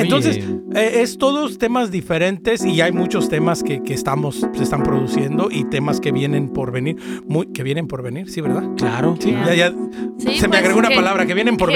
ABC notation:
X:1
M:4/4
L:1/8
Q:"Swing 16ths" 1/4=82
K:Em
V:1 name="Reed electric piano"
[G,B,EF]6- [G,B,EF] [G,B,EF] | [A,B,EF]4 [A,B,EF] [A,B,EF]3 | [G,B,EF]6- [G,B,EF] [G,B,EF] | [A,B,EF]4 [A,B,EF] [A,B,EF]3 |]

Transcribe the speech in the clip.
entonces, eh, es todos temas diferentes y hay muchos temas que, que estamos, se están produciendo y temas que vienen por venir, muy, que vienen por venir, sí, ¿verdad? Claro. Sí, Claro. ya, ya Sí, se me pues, agregó una que- palabra, que vienen por que